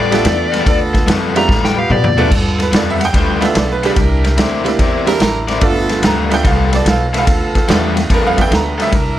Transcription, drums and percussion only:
0.12 snare, ride
0.25 snare, ride
0.54 snare, ride
0.66 kick, snare, ride
0.94 kick, snare, ride
1.08 snare, ride
1.36 snare, ride
1.49 kick, snare
1.65 snare
1.90 mid tom
2.04 mid tom
2.18 floor tom
2.31 kick, snare, crash
2.60 snare, ride
2.73 snare, ride
3.01 snare, ride
3.14 kick, snare, ride
3.42 snare, ride
3.55 snare, ride
3.83 snare, ride
3.96 kick, snare, ride
4.24 snare, ride
4.38 snare, ride
4.66 snare, ride
4.79 kick, snare, ride
5.07 snare, ride
5.20 snare, ride
5.48 snare, ride
5.61 kick, snare, ride
5.89 snare, ride
6.03 snare, ride
6.31 snare, ride
6.45 kick, snare, ride
6.73 snare, ride
6.86 snare, ride
7.14 snare, ride
7.27 kick, snare, ride
7.55 kick, snare, ride
7.68 snare, ride
7.97 snare, ride
8.10 kick, snare, ride
8.38 kick, snare, ride
8.52 snare, ride
8.80 snare, ride
8.92 kick, snare, ride

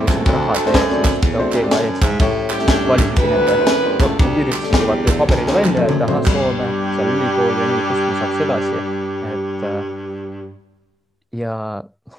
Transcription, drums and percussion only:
0.08 kick, snare, clap, ride
0.26 kick, ride
0.55 clap, ride
0.66 snare
0.74 kick, snare, ride
1.04 kick, clap, ride
1.22 kick, ride
1.52 clap, ride
1.71 snare, ride
2.02 kick, clap, ride
2.20 kick, ride
2.49 clap, ride
2.59 snare
2.68 kick, snare, ride
2.98 kick, clap, ride
3.16 kick, ride
3.48 clap, ride
3.67 snare, ride
3.99 kick, snare, clap, ride
4.19 kick, ride
4.52 clap, ride
4.63 snare
4.73 kick, snare, ride
5.07 kick, clap, ride
5.29 kick, snare
5.47 snare
5.64 clap, high tom
5.77 high tom
5.89 mid tom
6.08 mid tom
6.26 kick, clap, crash

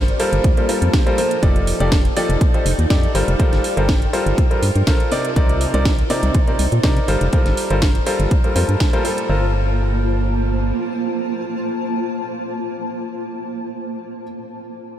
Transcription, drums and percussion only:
0.08 closed hi-hat
0.20 open hi-hat
0.33 closed hi-hat
0.44 kick, closed hi-hat
0.57 closed hi-hat
0.69 open hi-hat
0.82 closed hi-hat
0.93 kick, snare, closed hi-hat
1.07 closed hi-hat
1.18 open hi-hat
1.31 closed hi-hat
1.43 kick, closed hi-hat
1.56 closed hi-hat
1.67 open hi-hat
1.80 closed hi-hat
1.92 kick, snare, closed hi-hat
2.05 closed hi-hat
2.17 open hi-hat
2.30 closed hi-hat
2.41 kick, closed hi-hat
2.54 closed hi-hat
2.66 open hi-hat
2.79 closed hi-hat
2.90 kick, snare, closed hi-hat
3.03 closed hi-hat
3.15 open hi-hat
3.28 closed hi-hat
3.40 kick, closed hi-hat
3.53 snare, closed hi-hat
3.64 open hi-hat
3.77 closed hi-hat
3.89 kick, snare, closed hi-hat
4.02 closed hi-hat
4.13 open hi-hat
4.27 closed hi-hat
4.38 kick, closed hi-hat
4.51 closed hi-hat
4.63 open hi-hat
4.75 closed hi-hat
4.87 kick, snare, closed hi-hat
5.00 closed hi-hat
5.12 open hi-hat
5.25 closed hi-hat
5.36 kick, closed hi-hat
5.49 closed hi-hat
5.61 open hi-hat
5.74 closed hi-hat
5.85 kick, snare, closed hi-hat
5.98 closed hi-hat
6.10 open hi-hat
6.23 closed hi-hat
6.34 kick, closed hi-hat
6.48 closed hi-hat
6.59 open hi-hat
6.72 closed hi-hat
6.83 kick, snare, closed hi-hat
6.97 closed hi-hat
7.08 open hi-hat
7.21 closed hi-hat
7.33 kick, closed hi-hat
7.46 snare, closed hi-hat
7.57 open hi-hat
7.70 closed hi-hat
7.82 kick, snare, closed hi-hat
7.95 closed hi-hat
8.07 open hi-hat
8.20 closed hi-hat
8.31 kick, closed hi-hat
8.44 closed hi-hat
8.56 open hi-hat
8.69 closed hi-hat
8.80 kick, snare, closed hi-hat
8.93 closed hi-hat
9.05 open hi-hat
9.18 closed hi-hat

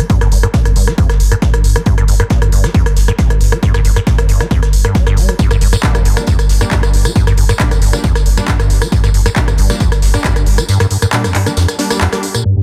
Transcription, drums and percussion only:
0.10 kick, closed hi-hat
0.21 cross-stick, closed hi-hat
0.32 closed hi-hat, open hi-hat
0.43 cross-stick, closed hi-hat
0.54 kick, snare, closed hi-hat
0.65 cross-stick, closed hi-hat
0.76 closed hi-hat, open hi-hat
0.87 cross-stick, snare, closed hi-hat
0.98 kick, closed hi-hat
1.09 cross-stick, snare, closed hi-hat
1.20 closed hi-hat, open hi-hat
1.32 cross-stick, closed hi-hat
1.42 kick, snare, closed hi-hat
1.54 cross-stick, closed hi-hat
1.64 closed hi-hat, open hi-hat
1.76 cross-stick, closed hi-hat
1.86 kick, closed hi-hat
1.98 cross-stick, closed hi-hat
2.08 closed hi-hat, open hi-hat
2.20 cross-stick, closed hi-hat
2.30 kick, snare, closed hi-hat
2.42 cross-stick, closed hi-hat
2.52 closed hi-hat, open hi-hat
2.64 cross-stick, snare, closed hi-hat
2.74 kick, closed hi-hat
2.86 cross-stick, closed hi-hat
2.96 snare, closed hi-hat, open hi-hat
3.08 cross-stick, closed hi-hat
3.18 kick, snare, closed hi-hat
3.30 cross-stick, closed hi-hat
3.40 open hi-hat
3.52 cross-stick, closed hi-hat
3.63 kick, closed hi-hat
3.74 cross-stick, closed hi-hat
3.85 closed hi-hat, open hi-hat
3.96 cross-stick, closed hi-hat
4.07 kick, snare, closed hi-hat
4.18 cross-stick, closed hi-hat
4.29 closed hi-hat, open hi-hat
4.40 cross-stick, snare, closed hi-hat
4.51 kick, closed hi-hat
4.62 cross-stick, snare, closed hi-hat
4.73 closed hi-hat, open hi-hat
4.85 cross-stick, closed hi-hat
4.95 kick, snare, closed hi-hat
5.07 cross-stick, closed hi-hat
5.17 closed hi-hat, open hi-hat
5.29 cross-stick, closed hi-hat
5.39 kick, closed hi-hat, tambourine
5.51 cross-stick, closed hi-hat, tambourine
5.61 closed hi-hat, open hi-hat
5.73 cross-stick, closed hi-hat, tambourine
5.83 kick, snare, clap, closed hi-hat, tambourine
5.95 cross-stick, closed hi-hat, tambourine
6.05 closed hi-hat, open hi-hat
6.17 cross-stick, snare, closed hi-hat, tambourine
6.27 kick, closed hi-hat, tambourine
6.39 cross-stick, closed hi-hat, tambourine
6.49 snare, closed hi-hat, open hi-hat
6.61 cross-stick, closed hi-hat, tambourine
6.71 kick, snare, clap, closed hi-hat, tambourine
6.83 cross-stick, closed hi-hat, tambourine
6.94 open hi-hat
7.05 cross-stick, closed hi-hat, tambourine
7.15 kick, closed hi-hat, tambourine
7.27 cross-stick, closed hi-hat, tambourine
7.37 closed hi-hat, open hi-hat
7.49 cross-stick, closed hi-hat, tambourine
7.60 kick, snare, clap, closed hi-hat, tambourine
7.71 cross-stick, closed hi-hat, tambourine
7.82 closed hi-hat, open hi-hat
7.93 cross-stick, snare, closed hi-hat, tambourine
8.04 kick, closed hi-hat, tambourine
8.15 cross-stick, snare, closed hi-hat, tambourine
8.26 closed hi-hat, open hi-hat
8.37 cross-stick, closed hi-hat, tambourine
8.48 kick, snare, clap, closed hi-hat, tambourine
8.60 cross-stick, closed hi-hat, tambourine
8.70 closed hi-hat, open hi-hat
8.82 cross-stick, closed hi-hat, tambourine
8.92 kick, closed hi-hat, tambourine
9.04 cross-stick, closed hi-hat, tambourine
9.14 closed hi-hat, open hi-hat
9.26 cross-stick, closed hi-hat, tambourine
9.36 kick, snare, clap, closed hi-hat, tambourine
9.48 cross-stick, closed hi-hat, tambourine
9.58 closed hi-hat, open hi-hat
9.70 cross-stick, snare, closed hi-hat, tambourine
9.80 kick, closed hi-hat, tambourine
9.92 cross-stick, closed hi-hat, tambourine
10.02 snare, closed hi-hat, open hi-hat
10.14 cross-stick, closed hi-hat, tambourine
10.24 kick, snare, clap, closed hi-hat, tambourine
10.36 cross-stick, closed hi-hat, tambourine
10.46 open hi-hat
10.58 cross-stick, closed hi-hat, tambourine
10.69 closed hi-hat, tambourine
10.80 cross-stick, closed hi-hat, tambourine
10.90 closed hi-hat, open hi-hat
11.02 cross-stick, closed hi-hat, tambourine
11.12 snare, clap, closed hi-hat, tambourine
11.24 cross-stick, closed hi-hat, tambourine
11.35 clap, closed hi-hat, open hi-hat
11.46 cross-stick, snare, closed hi-hat, tambourine
11.57 snare, closed hi-hat, tambourine
11.68 cross-stick, snare, closed hi-hat, tambourine
11.79 snare, closed hi-hat, open hi-hat
11.90 cross-stick, snare, closed hi-hat, tambourine
12.01 snare, clap, closed hi-hat, tambourine
12.12 cross-stick, snare, closed hi-hat, tambourine
12.23 closed hi-hat, open hi-hat
12.35 cross-stick, closed hi-hat, tambourine

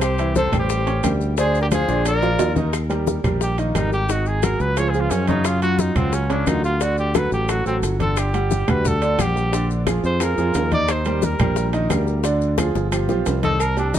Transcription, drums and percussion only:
0.01 high bongo, high conga, high timbale, claves, maracas
0.18 high conga, high timbale, maracas
0.35 high bongo, high conga, maracas
0.53 high bongo, high conga, low conga, high timbale, claves, maracas
0.70 high bongo, high conga, maracas
0.87 high bongo, high conga, high timbale, maracas
1.04 high bongo, low bongo, high conga, high timbale, low timbale, claves, maracas
1.21 high bongo, high conga, maracas
1.37 high bongo, high conga, high timbale, maracas
1.55 high conga, maracas
1.72 high bongo, high conga, high timbale, claves, maracas
1.89 high bongo, high conga, maracas
2.06 high bongo, high conga, high timbale, claves, maracas
2.22 low bongo, high conga, high timbale, maracas
2.39 low bongo, high conga, high timbale, maracas
2.56 low bongo, high conga, low timbale, maracas
2.73 high bongo, high conga, high timbale, claves, maracas
2.90 high conga, high timbale, maracas
3.07 high bongo, high conga, maracas
3.24 high bongo, high conga, low conga, high timbale, claves, maracas
3.41 high bongo, high conga, maracas
3.58 high bongo, high conga, high timbale, maracas
3.75 high bongo, low bongo, high conga, high timbale, claves, maracas
3.92 high bongo, high conga, maracas
4.09 high bongo, high conga, high timbale, maracas
4.26 high conga, maracas
4.43 high bongo, high conga, high timbale, claves, maracas
4.60 high bongo, high conga, maracas
4.77 high bongo, high conga, high timbale, claves, maracas
4.94 high bongo, high conga, maracas
5.11 high bongo, low bongo, high timbale, low timbale, maracas
5.27 high bongo, high conga, high timbale, maracas
5.44 high bongo, high timbale, claves, maracas
5.62 high conga, high timbale, maracas
5.79 high bongo, high conga, maracas
5.96 high bongo, high conga, low conga, high timbale, claves, maracas
6.13 high bongo, high conga, maracas
6.30 high bongo, high conga, high timbale, maracas
6.47 high bongo, low bongo, high conga, high timbale, low timbale, claves, maracas
6.64 high bongo, high conga, maracas
6.81 high bongo, high conga, high timbale, maracas
6.98 high conga, maracas
7.15 high bongo, high conga, high timbale, claves, maracas
7.32 high bongo, high conga, maracas
7.49 high bongo, high conga, high timbale, claves, maracas
7.66 high bongo, high conga, maracas
7.83 high bongo, low bongo, high conga, high timbale, maracas
8.00 high bongo, high conga, high timbale, maracas
8.17 high bongo, high conga, high timbale, claves, maracas
8.34 high conga, high timbale, maracas
8.51 high bongo, high conga, maracas
8.68 high bongo, high conga, low conga, high timbale, claves, maracas
8.85 high bongo, high conga, low conga, maracas
9.02 high bongo, high conga, high timbale, maracas
9.19 high bongo, low bongo, high conga, high timbale, claves, maracas
9.36 high bongo, high conga, maracas
9.53 high bongo, high conga, high timbale, maracas
9.70 high conga, maracas
9.87 high bongo, high conga, high timbale, claves, maracas
10.04 high bongo, high conga, maracas
10.20 high bongo, high conga, high timbale, claves, maracas
10.38 high bongo, high conga, maracas
10.54 high bongo, low bongo, high conga, high timbale, low timbale, maracas
10.71 high bongo, high conga, high timbale, maracas
10.88 high bongo, high conga, high timbale, claves, maracas
11.05 high conga, high timbale, maracas
11.22 high bongo, high conga, maracas
11.39 high bongo, high conga, low conga, high timbale, claves, maracas
11.56 high bongo, high conga, maracas
11.73 high bongo, high conga, high timbale, maracas
11.90 high bongo, low bongo, high conga, high timbale, low timbale, claves, maracas
12.07 high bongo, maracas
12.24 high bongo, high conga, high timbale, maracas
12.41 high conga, maracas
12.58 high bongo, high conga, high timbale, claves, maracas
12.75 high bongo, high conga, maracas
12.92 high bongo, high conga, high timbale, claves, maracas
13.09 low bongo, high conga, maracas
13.26 low bongo, high conga, high timbale, low timbale, maracas
13.43 low bongo, high conga, high timbale, maracas
13.60 cowbell, high conga, low agogo, claves, maracas
13.77 high conga, low agogo, maracas
13.94 cowbell, high conga, maracas

